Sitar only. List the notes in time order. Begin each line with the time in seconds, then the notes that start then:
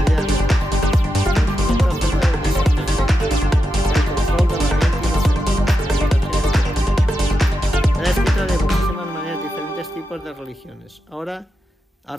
0.07 D4
0.18 G3
0.29 G3
0.39 G3
0.50 D4
0.61 G3
0.72 G3
0.83 D4
0.93 G3
1.04 G3
1.15 G3
1.26 F4
1.36 G3
1.47 G4
1.58 G3
1.69 G3
1.80 C4
1.90 D3
2.01 D3
2.12 D3
2.23 C4
2.34 D3
2.44 D3
2.55 C4
2.66 D3
2.77 D3
2.88 D3
2.98 C4
3.09 D3
3.20 A3
3.31 D3
3.42 D3
3.52 D4
3.63 G3
3.74 G3
3.85 G3
3.95 D4
4.06 G3
4.17 G3
4.28 D4
4.39 G3
4.49 G3
4.60 G3
4.71 D4
4.82 G3
4.93 A#3
5.03 G3
5.14 G3
5.25 D4
5.36 G3
5.47 G3
5.57 G3
5.68 D4
5.79 G3
5.90 G3
6.01 D4
6.11 G3
6.22 G3
6.33 G3
6.44 D4
6.54 G3
6.65 A#3
6.76 G3
6.87 G3
6.98 D4
7.08 G3
7.19 G3
7.30 G3
7.41 D4
7.52 G3
7.62 G3
7.73 F4
7.84 G3
7.95 G3
8.05 G3
8.16 G4
8.27 G3
8.38 A4
8.49 G3
8.59 G3
8.70 G4